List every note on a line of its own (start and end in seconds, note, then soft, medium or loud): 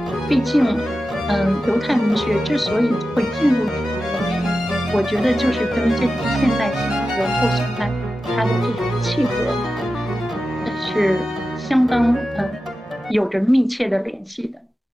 0.00 0.10 F4 medium
0.00 0.11 G#4 medium
0.00 0.12 F5 medium
0.06 1.08 A#3 medium
0.06 1.09 D#4 medium
0.06 1.09 F#4 medium
0.11 0.53 D#2 medium
0.11 0.57 D#2 medium
0.11 0.20 F#3 medium
0.11 0.17 G#4 loud
0.11 0.29 B4 medium
0.11 0.28 G#5 loud
0.28 0.34 A#4 medium
0.28 0.46 C#5 medium
0.28 0.46 A#5 medium
0.37 0.45 F#3 medium
0.45 0.63 B4 medium
0.45 0.61 D#5 medium
0.45 0.63 B5 medium
0.62 1.04 D#2 medium
0.62 1.07 D#2 medium
0.62 1.08 D#2 medium
0.62 0.71 F#3 medium
0.62 0.74 A#4 medium
0.62 0.67 D#5 medium
0.62 0.75 A#5 loud
0.75 0.88 B4 medium
0.75 0.88 D#5 medium
0.75 0.87 B5 medium
0.86 0.96 F#3 medium
0.86 1.12 C#5 medium
0.86 1.11 F5 medium
0.86 1.13 C#6 medium
1.09 1.58 D#2 medium
1.09 1.60 A#3 medium
1.09 2.10 F4 medium
1.09 2.11 G#4 medium
1.09 1.18 D5 medium
1.09 1.29 F5 medium
1.09 1.29 D6 loud
1.13 1.55 D#2 medium
1.13 1.59 D#2 medium
1.13 1.21 G#3 medium
1.29 1.48 A#4 medium
1.29 1.47 D5 medium
1.29 1.47 A#5 loud
1.39 1.47 G#3 medium
1.46 1.65 G#4 medium
1.46 1.64 B4 medium
1.46 1.63 G#5 medium
1.63 2.06 D#2 medium
1.63 2.09 D#2 medium
1.63 1.73 G#3 medium
1.63 1.82 A#4 loud
1.63 1.81 D5 medium
1.63 1.70 A#5 loud
1.80 1.97 B4 medium
1.80 1.98 D#5 medium
1.80 1.97 B5 medium
1.90 1.98 G#3 medium
1.97 2.16 A#4 medium
1.97 2.15 D5 medium
1.97 2.15 A#5 medium
2.10 4.12 A#3 medium
2.10 4.13 D#4 medium
2.10 4.14 F#4 medium
2.10 2.31 G#5 loud
2.14 2.60 D#2 medium
2.14 2.57 D#2 medium
2.14 2.60 D#2 medium
2.14 2.24 F#3 medium
2.14 2.31 G#4 medium
2.14 2.32 B4 medium
2.31 2.48 A#4 medium
2.31 2.49 C#5 medium
2.31 2.49 A#5 loud
2.40 2.48 F#3 medium
2.48 2.65 B4 medium
2.48 2.65 D#5 medium
2.48 2.65 B5 loud
2.64 3.11 D#2 medium
2.64 3.08 D#2 medium
2.64 2.74 F#3 medium
2.64 2.93 A#4 medium
2.64 2.74 D#5 medium
2.64 2.90 A#5 loud
2.91 2.99 F#3 medium
2.91 3.16 G#4 medium
2.91 3.16 B4 medium
2.91 2.99 G#5 medium
3.16 3.61 D#2 medium
3.16 3.59 D#2 medium
3.16 3.62 D#2 medium
3.16 3.25 F#3 medium
3.16 3.34 A#4 loud
3.16 3.34 D#5 medium
3.16 3.33 A#5 loud
3.33 3.52 C#5 medium
3.33 3.51 F5 medium
3.33 3.50 C#6 loud
3.42 3.50 F#3 medium
3.50 3.69 B4 medium
3.50 3.66 D#5 medium
3.50 3.67 B5 medium
3.66 4.13 D#2 loud
3.66 4.10 D#2 medium
3.66 4.13 D#2 medium
3.66 3.76 F#3 medium
3.66 3.86 A#4 loud
3.66 3.84 D#5 medium
3.66 3.84 A#5 loud
3.84 4.03 B4 medium
3.84 4.02 D#5 medium
3.84 3.91 B5 medium
3.94 4.02 F#3 medium
4.01 4.20 C#5 medium
4.01 4.17 F5 medium
4.01 4.18 C#6 loud
4.14 5.14 A#3 medium
4.14 5.16 D4 medium
4.14 5.17 G#4 medium
4.14 4.31 F5 loud
4.14 4.31 D6 loud
4.19 4.63 F1 medium
4.19 4.63 F2 loud
4.19 4.60 F2 medium
4.19 4.27 G#3 medium
4.19 4.32 D5 loud
4.31 4.38 D#5 medium
4.31 4.44 F#5 medium
4.31 4.44 D#6 loud
4.44 4.52 G#3 medium
4.44 4.69 F5 loud
4.44 4.52 G#5 medium
4.44 4.69 F6 loud
4.69 5.14 F1 medium
4.69 5.14 F2 medium
4.69 5.11 F2 medium
4.69 4.78 G#3 medium
4.69 4.76 D5 loud
4.69 4.86 F5 loud
4.69 4.86 D6 loud
4.86 4.93 D#5 medium
4.86 5.04 F#5 loud
4.86 5.03 D#6 loud
4.94 5.02 G#3 medium
5.04 5.10 D5 medium
5.04 5.20 F5 medium
5.04 5.21 D6 loud
5.15 6.17 A#3 medium
5.15 6.18 D#4 medium
5.15 6.18 F#4 medium
5.20 5.62 D#2 medium
5.20 5.65 D#2 loud
5.20 5.66 D#2 loud
5.20 5.28 F#3 medium
5.20 5.37 D#5 loud
5.20 5.37 F#5 loud
5.20 5.37 D#6 loud
5.38 5.54 C#5 medium
5.38 5.55 F5 loud
5.38 5.54 C#6 loud
5.46 5.54 F#3 medium
5.55 5.74 B4 medium
5.55 5.71 D#5 medium
5.55 5.62 B5 loud
5.71 6.16 D#2 medium
5.71 6.16 D#2 loud
5.71 6.13 D#2 medium
5.71 5.80 F#3 medium
5.71 5.88 A#4 loud
5.71 5.89 D#5 loud
5.71 5.79 A#5 loud
5.88 5.95 C#5 loud
5.88 6.05 F5 loud
5.88 6.05 C#6 loud
5.98 6.06 F#3 medium
6.05 6.23 D#5 medium
6.05 6.22 F#5 medium
6.05 6.23 D#6 loud
6.18 6.67 C#3 loud
6.18 7.20 A#3 medium
6.18 7.20 F4 medium
6.18 7.21 A#4 medium
6.18 6.35 F6 loud
6.23 6.68 C#2 loud
6.23 6.65 C#3 medium
6.23 6.31 A#3 medium
6.23 6.37 F5 loud
6.23 6.35 A#5 loud
6.35 6.48 D#5 loud
6.35 6.48 F#5 medium
6.35 6.48 D#6 loud
6.47 6.57 A#3 medium
6.47 6.75 C#5 loud
6.47 6.56 F5 loud
6.47 6.73 C#6 loud
6.73 7.19 C#2 medium
6.73 7.19 C#3 medium
6.73 7.16 C#3 medium
6.73 6.82 A#3 medium
6.73 6.90 D#5 loud
6.73 6.90 F#5 loud
6.73 6.90 D#6 loud
6.90 7.07 F5 loud
6.90 7.07 G#5 loud
6.90 6.98 F6 loud
7.00 7.08 A#3 medium
7.07 7.27 F#5 loud
7.07 7.25 A#5 loud
7.07 7.15 F#6 loud
7.21 7.70 B1 loud
7.21 7.70 B2 loud
7.21 8.22 B3 medium
7.21 8.23 D#4 medium
7.21 8.24 G#4 medium
7.21 7.58 G#5 loud
7.21 7.58 F6 loud
7.25 7.67 B2 medium
7.25 7.33 G#3 medium
7.25 7.58 F5 loud
7.50 7.58 G#3 medium
7.58 7.65 D#5 medium
7.58 7.76 F#5 loud
7.58 7.76 D#6 loud
7.76 8.21 B1 medium
7.76 8.21 B2 medium
7.76 8.18 B2 medium
7.76 7.84 G#3 medium
8.02 8.10 G#3 medium
8.24 8.72 A#1 loud
8.24 8.69 A#2 medium
8.24 8.72 A#2 loud
8.24 8.36 F3 medium
8.24 9.25 D4 medium
8.24 9.26 F4 medium
8.24 8.45 F4 loud
8.24 8.42 A#4 loud
8.24 8.34 F5 loud
8.44 8.60 F#4 medium
8.44 8.51 A#4 loud
8.44 8.61 F#5 loud
8.54 8.62 F3 medium
8.60 8.67 G#4 loud
8.60 8.77 B4 medium
8.60 8.68 G#5 loud
8.77 9.24 A#1 medium
8.77 9.20 A#2 medium
8.77 9.24 A#2 medium
8.77 8.87 F3 medium
8.77 8.91 F#4 medium
8.77 8.91 A#4 loud
8.77 8.92 F#5 loud
8.90 8.97 G#4 medium
8.90 9.03 B4 loud
8.90 9.04 G#5 loud
9.03 9.12 F3 medium
9.03 9.10 A#4 medium
9.03 9.29 D5 loud
9.03 9.30 A#5 loud
9.25 9.76 G#3 medium
9.25 9.78 D#4 medium
9.29 9.75 B1 medium
9.29 9.72 B2 medium
9.29 9.75 B2 medium
9.29 9.39 G#3 medium
9.29 9.47 B4 loud
9.29 9.46 D#5 loud
9.29 9.37 B5 loud
9.46 9.66 G#4 medium
9.46 9.53 B4 medium
9.46 9.64 G#5 loud
9.56 9.64 G#3 medium
9.63 9.83 D#4 medium
9.63 9.81 F#4 medium
9.63 9.81 D#5 medium
9.77 10.29 G#3 medium
9.77 10.28 A#3 medium
9.77 10.31 D4 medium
9.77 9.94 G#4 medium
9.77 9.86 F5 loud
9.81 10.27 A#1 medium
9.81 10.27 A#2 medium
9.81 10.24 A#2 medium
9.81 9.90 G#3 medium
9.81 9.96 F4 medium
9.94 10.06 D4 medium
9.94 10.07 F4 medium
9.94 10.07 D5 medium
10.07 10.16 G#3 medium
10.07 10.13 F#4 medium
10.07 10.20 A#4 medium
10.07 10.20 F#5 loud
10.19 10.34 F4 medium
10.19 10.32 G#4 medium
10.19 10.33 F5 medium
10.30 10.79 D#2 medium
10.30 10.75 D#3 medium
10.30 10.79 D#3 medium
10.30 12.34 A#3 medium
10.30 12.35 D#4 medium
10.30 11.57 D#4 medium
10.30 12.14 F#4 medium
10.30 12.14 D#5 loud
10.34 10.42 F#3 medium
10.61 10.69 F#3 medium
10.84 11.31 D#2 medium
10.84 11.30 D#3 medium
10.84 11.27 D#3 medium
10.84 10.94 F#3 medium
11.11 11.19 F#3 medium
11.36 11.82 D#2 medium
11.36 11.82 D#3 medium
11.36 11.79 D#3 medium
11.36 11.45 F#3 medium
11.63 11.71 F#3 medium
11.88 12.34 D#2 medium
11.88 12.34 D#3 medium
11.88 12.31 D#3 medium
11.88 11.97 F#3 medium
11.88 12.03 A#4 medium
12.01 12.12 B4 medium
12.13 12.23 F#3 medium
12.13 12.41 C#5 medium
12.39 12.88 D2 soft
12.39 12.87 D2 soft
12.39 13.12 F3 soft
12.39 13.12 A#3 soft
12.39 12.88 F4 soft
12.39 12.51 D5 medium
12.52 12.58 D#5 soft
12.65 13.03 A#3 soft
12.65 13.03 F4 soft
12.65 12.71 F5 medium
12.90 13.12 D3 soft
12.90 13.12 A#4 soft
12.90 12.96 D5 medium
13.03 13.12 F#5 medium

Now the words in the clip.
毕竟，嗯，犹太文学之所以会进入主流文学。我觉得就是跟这种现代性还有后现代它的这种契合，这是相当嗯有着密切的联系的。